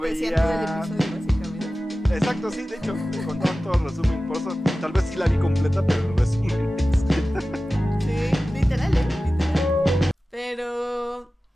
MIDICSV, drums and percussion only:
0, 0, Header, 1, 2, 480
1, 0, Start_track
1, 0, Key_signature, 4, "major"
1, 0, Tempo, 611621
1, 293, Time_signature, 4, 2, 24, 8
1, 7935, End_track
2, 0, Start_track
2, 0, Title_t, "Drums"
2, 293, Note_on_c, 9, 36, 82
2, 293, Note_on_c, 9, 42, 65
2, 371, Note_off_c, 9, 42, 0
2, 372, Note_off_c, 9, 36, 0
2, 525, Note_on_c, 9, 42, 60
2, 604, Note_off_c, 9, 42, 0
2, 657, Note_on_c, 9, 42, 38
2, 736, Note_off_c, 9, 42, 0
2, 780, Note_on_c, 9, 38, 77
2, 859, Note_off_c, 9, 38, 0
2, 1015, Note_on_c, 9, 36, 73
2, 1019, Note_on_c, 9, 42, 54
2, 1093, Note_off_c, 9, 36, 0
2, 1097, Note_off_c, 9, 42, 0
2, 1131, Note_on_c, 9, 42, 48
2, 1209, Note_off_c, 9, 42, 0
2, 1264, Note_on_c, 9, 42, 70
2, 1342, Note_off_c, 9, 42, 0
2, 1373, Note_on_c, 9, 42, 29
2, 1452, Note_off_c, 9, 42, 0
2, 1492, Note_on_c, 9, 42, 62
2, 1570, Note_off_c, 9, 42, 0
2, 1611, Note_on_c, 9, 36, 83
2, 1617, Note_on_c, 9, 42, 45
2, 1689, Note_off_c, 9, 36, 0
2, 1695, Note_off_c, 9, 42, 0
2, 1742, Note_on_c, 9, 38, 103
2, 1820, Note_off_c, 9, 38, 0
2, 1860, Note_on_c, 9, 42, 28
2, 1939, Note_off_c, 9, 42, 0
2, 1980, Note_on_c, 9, 42, 70
2, 2059, Note_off_c, 9, 42, 0
2, 2104, Note_on_c, 9, 42, 42
2, 2183, Note_off_c, 9, 42, 0
2, 2223, Note_on_c, 9, 42, 72
2, 2301, Note_off_c, 9, 42, 0
2, 2456, Note_on_c, 9, 42, 64
2, 2534, Note_off_c, 9, 42, 0
2, 2584, Note_on_c, 9, 42, 35
2, 2663, Note_off_c, 9, 42, 0
2, 2703, Note_on_c, 9, 38, 81
2, 2782, Note_off_c, 9, 38, 0
2, 2934, Note_on_c, 9, 36, 77
2, 2937, Note_on_c, 9, 42, 53
2, 3013, Note_off_c, 9, 36, 0
2, 3016, Note_off_c, 9, 42, 0
2, 3049, Note_on_c, 9, 42, 47
2, 3127, Note_off_c, 9, 42, 0
2, 3170, Note_on_c, 9, 36, 75
2, 3176, Note_on_c, 9, 42, 72
2, 3248, Note_off_c, 9, 36, 0
2, 3254, Note_off_c, 9, 42, 0
2, 3410, Note_on_c, 9, 42, 63
2, 3488, Note_off_c, 9, 42, 0
2, 3532, Note_on_c, 9, 42, 46
2, 3611, Note_off_c, 9, 42, 0
2, 3657, Note_on_c, 9, 38, 105
2, 3735, Note_off_c, 9, 38, 0
2, 3774, Note_on_c, 9, 42, 31
2, 3852, Note_off_c, 9, 42, 0
2, 3888, Note_on_c, 9, 36, 78
2, 3897, Note_on_c, 9, 42, 70
2, 3967, Note_off_c, 9, 36, 0
2, 3975, Note_off_c, 9, 42, 0
2, 4014, Note_on_c, 9, 42, 47
2, 4092, Note_off_c, 9, 42, 0
2, 4131, Note_on_c, 9, 36, 88
2, 4131, Note_on_c, 9, 42, 65
2, 4209, Note_off_c, 9, 42, 0
2, 4210, Note_off_c, 9, 36, 0
2, 4361, Note_on_c, 9, 42, 67
2, 4439, Note_off_c, 9, 42, 0
2, 4493, Note_on_c, 9, 42, 39
2, 4572, Note_off_c, 9, 42, 0
2, 4620, Note_on_c, 9, 38, 80
2, 4699, Note_off_c, 9, 38, 0
2, 4849, Note_on_c, 9, 36, 80
2, 4851, Note_on_c, 9, 42, 58
2, 4928, Note_off_c, 9, 36, 0
2, 4930, Note_off_c, 9, 42, 0
2, 4965, Note_on_c, 9, 42, 46
2, 5043, Note_off_c, 9, 42, 0
2, 5093, Note_on_c, 9, 42, 71
2, 5171, Note_off_c, 9, 42, 0
2, 5325, Note_on_c, 9, 42, 65
2, 5404, Note_off_c, 9, 42, 0
2, 5443, Note_on_c, 9, 36, 86
2, 5444, Note_on_c, 9, 42, 50
2, 5521, Note_off_c, 9, 36, 0
2, 5523, Note_off_c, 9, 42, 0
2, 5572, Note_on_c, 9, 38, 110
2, 5650, Note_off_c, 9, 38, 0
2, 5688, Note_on_c, 9, 42, 29
2, 5767, Note_off_c, 9, 42, 0
2, 5810, Note_on_c, 9, 42, 63
2, 5889, Note_off_c, 9, 42, 0
2, 5928, Note_on_c, 9, 42, 46
2, 6007, Note_off_c, 9, 42, 0
2, 6047, Note_on_c, 9, 42, 68
2, 6125, Note_off_c, 9, 42, 0
2, 6281, Note_on_c, 9, 42, 66
2, 6360, Note_off_c, 9, 42, 0
2, 6413, Note_on_c, 9, 42, 38
2, 6491, Note_off_c, 9, 42, 0
2, 6535, Note_on_c, 9, 38, 87
2, 6613, Note_off_c, 9, 38, 0
2, 6650, Note_on_c, 9, 42, 33
2, 6729, Note_off_c, 9, 42, 0
2, 6769, Note_on_c, 9, 36, 83
2, 6769, Note_on_c, 9, 42, 53
2, 6847, Note_off_c, 9, 42, 0
2, 6848, Note_off_c, 9, 36, 0
2, 6886, Note_on_c, 9, 42, 46
2, 6964, Note_off_c, 9, 42, 0
2, 7007, Note_on_c, 9, 36, 75
2, 7012, Note_on_c, 9, 38, 47
2, 7086, Note_off_c, 9, 36, 0
2, 7091, Note_off_c, 9, 38, 0
2, 7133, Note_on_c, 9, 38, 42
2, 7212, Note_off_c, 9, 38, 0
2, 7374, Note_on_c, 9, 38, 55
2, 7452, Note_off_c, 9, 38, 0
2, 7492, Note_on_c, 9, 38, 72
2, 7571, Note_off_c, 9, 38, 0
2, 7735, Note_on_c, 9, 38, 72
2, 7814, Note_off_c, 9, 38, 0
2, 7855, Note_on_c, 9, 38, 71
2, 7933, Note_off_c, 9, 38, 0
2, 7935, End_track
0, 0, End_of_file